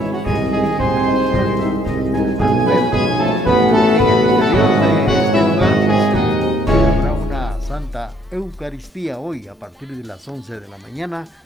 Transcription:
Already playing: G#1 E3 G#3 C#5
0.00 snare
0.12 F#3 F#4 F#5, snare
0.25 C2 D#3 G#3 G#4 D#5 G#5, concert bass drum, snare, crash
0.52 D#3 G#3 D#4 G#4 G#5
0.79 C2 C4 C5 G#5 C6, concert bass drum, snare
1.06 D#3 G#3 D#4
1.33 C2 D#5, concert bass drum, snare
1.47 snare
1.59 D#3 G#3 D#4 E5, snare
1.85 C2 D#5, concert bass drum, snare
2.13 D#3 G#3 D#4 G#5, snare
2.26 snare
2.39 B1 F3 G#3 C#4 G#4 G#5, concert bass drum, snare, crash
2.66 F3 G#3 B3 C#4 B4 B5
2.92 B1 G#3 G#4 G#5, concert bass drum, snare
3.19 F3 G#3 A3 C#4 A4 A5
3.45 A1 F#3 B3 B4 F#5 B5, concert bass drum, snare
3.60 snare
3.73 F#3 A3 C#4 A4 A5, snare
3.98 A1 B3 B4 B5, concert bass drum, snare
4.26 F#3 C#4, snare
4.39 A3 A4 A5, snare
4.52 G#1 F#3 G#3 C#4 F#4 D#5 F#5, concert bass drum, snare, crash
4.79 E3 G#3 C#4 E4 E5
5.06 G#1 F#3 F#4 C#5 F#5, concert bass drum, snare
5.33 E3 G#3 C#4 E4 E5
5.60 G#1 F#3 C4 F#4 D#5 F#5, concert bass drum, snare
5.87 F#3 G#3 C4 G#4 G#5
6.14 D#2 D#3 D#4 D#5 F#5, concert bass drum, snare
6.41 F#3 G#3 C4
6.67 C#2 E3 G#3 C#4 E4 C#5 C#6, concert bass drum, snare, crash

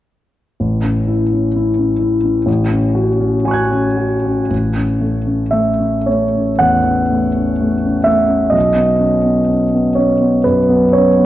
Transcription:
0.60 A1
0.83 C#4
1.08 E4
1.33 C#4
1.56 E4
1.79 C#4
1.99 E4
2.23 C#4
2.46 A1
2.69 C#4
2.95 F#4
3.21 C#4
3.45 F#4 G#5 C#6
3.51 F#6 G#6
3.71 C#4
3.97 F#4
4.25 C#4
4.50 A1
4.76 C#4
5.00 A3
5.27 C#4
5.51 A3 E5
5.79 C#4
6.06 A3 C#5
6.35 C#4
6.59 E2 F#5
6.86 C#4
7.11 A3
7.37 C#4
7.61 A3
7.85 C#4
8.04 A3 E5
8.28 C#4
8.50 B1 D#5
8.75 B3
8.99 C#4
9.23 B3
9.49 C#4
9.74 B3
9.95 C#4 C#5
10.21 B3
10.44 F#2 B4
10.69 B3
10.93 C#4 C#5
11.16 B3

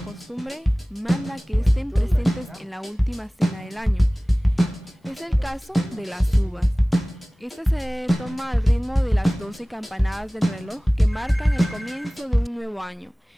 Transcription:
0.07 closed hi-hat
0.20 closed hi-hat
0.37 snare
0.50 closed hi-hat
0.66 kick
0.79 closed hi-hat
0.96 closed hi-hat
1.08 snare, closed hi-hat
1.24 snare, closed hi-hat
1.37 closed hi-hat
1.53 kick
1.66 kick, closed hi-hat
1.96 kick, closed hi-hat
2.12 kick
2.25 snare, closed hi-hat
2.41 closed hi-hat
2.54 closed hi-hat
2.83 closed hi-hat
2.99 kick
3.12 closed hi-hat
3.41 snare, closed hi-hat
3.71 closed hi-hat
3.86 kick
4.00 kick, closed hi-hat
4.16 closed hi-hat
4.29 kick, closed hi-hat
4.45 kick
4.58 snare, closed hi-hat
4.74 closed hi-hat
4.87 closed hi-hat
5.04 snare
5.16 closed hi-hat
5.33 kick
5.46 closed hi-hat
5.62 closed hi-hat
5.75 snare, closed hi-hat
5.91 closed hi-hat
6.04 open hi-hat
6.20 kick
6.33 kick, closed hi-hat
6.62 kick, closed hi-hat
6.79 kick
6.92 snare, closed hi-hat
7.08 closed hi-hat
7.21 closed hi-hat
7.50 closed hi-hat
7.66 kick
7.80 closed hi-hat
8.08 snare, closed hi-hat
8.25 snare
8.38 closed hi-hat
8.54 kick
8.66 kick, closed hi-hat
8.83 closed hi-hat
8.96 kick, closed hi-hat
9.12 kick
9.24 snare, closed hi-hat
9.41 closed hi-hat
9.54 closed hi-hat
9.83 closed hi-hat
9.99 kick
10.12 closed hi-hat
10.29 closed hi-hat
10.41 snare, closed hi-hat
10.58 closed hi-hat
10.70 closed hi-hat
10.87 kick
11.00 kick, closed hi-hat
11.29 kick, closed hi-hat
11.45 kick
11.58 snare, closed hi-hat
11.74 closed hi-hat
11.88 closed hi-hat
12.04 snare
12.17 closed hi-hat
12.33 kick

